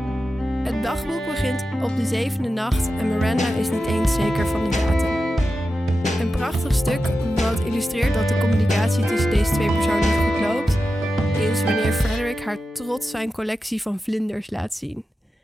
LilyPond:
<<
  \new Staff \with { instrumentName = "Nylon-string guitar" } { \time 4/4 \key f \lydian \tempo 4 = 90 r1 | r1 | r1 | b'8 d''8 b'8 g''8 b'8 b''8 b'8 d''8 |
b'8 d''8 b'8 g''8 r2 | }
  \new Staff \with { instrumentName = "Cello" } { \time 4/4 \key f \lydian b8 c'8 d'8 d'4 c'4 r8 | c'4. e'4. e'4 | d'8 c'4 r2 r8 | d'4 r8 f'8 e'2 |
d'2.~ d'8 r8 | }
  \new Staff \with { instrumentName = "Steel-string acoustic guitar" } { \time 4/4 \key f \lydian << { <d' g'>8 d'4 d'8 g'8 e'16 g'16 d'8 r8 | r8 c'8 a4 c'4 c'8 c'8 | r8 c'8 a4 c'4 f'8 c'8 | r8 d'8 b4 d'4 d'8 d'8 |
r8 d'8 b4 r2 | } \\ { <c d g>4 g2~ g8 c8 | f,4. f4 c4. | f,4. f4 c4. | g,4. d4 g,4. |
g,4. d2~ d8 | } >> }
  \new Staff \with { instrumentName = "Steel-string acoustic guitar" } { \time 4/4 \key f \lydian r1 | <f c' f' a'>8. <c' f' a'>16 <f c' f' a'>8 <f c' a'>8. <c' f' a'>16 <f c' f' a'>16 <c' f' a'>16 <f c' a'>8 <f c' a'>8 | <f c' f' a'>8. <c' f' a'>16 <f c' f' a'>8 <f c' f' a'>16 <c' f' a'>8 <c' f' a'>16 <f c' f' a'>16 <c' f' a'>16 <f c' f' a'>8 <f c' f' a'>8 | <g, d g b d' g'>8. <g b d' g'>16 <g, d g b d' g'>8 <g b d' g'>8. <g b d' g'>16 <g b d' g'>16 <g b d' g'>16 <g, d g b d' g'>8 <g b d' g'>8 |
<g, d g b d' g'>8. <g b d' g'>16 <g, d g b d' g'>8 <g b d' g'>16 <g b d' g'>16 r2 | }
  \new Staff \with { instrumentName = "Upright bass" } { \clef bass \time 4/4 \key f \lydian c,4. r8 g,2 | f,2 c,4 c,8 r8 | f,2 c,4 d,8 r8 | g,2 d,4 d,8 r8 |
g,2 r2 | }
  \new DrumStaff \with { instrumentName = "Drums" } \drummode { \time 4/4 r4 r4 r4 r4 | <bd tomfh>8. tomfh16 sn8. tomfh16 bd16 toml16 tomfh8 sn16 tomfh8. | <bd tomfh>8. tomfh16 sn8. tomfh16 bd16 toml16 tomfh8 sn16 tomfh8. | <bd tomfh>8. tomfh16 sn8. tomfh16 bd16 toml16 tomfh8 sn16 tomfh8. |
<bd tomfh>8. <tomfh toml>16 r8. tomfh16 <cymc bd>4 r4 | }
>>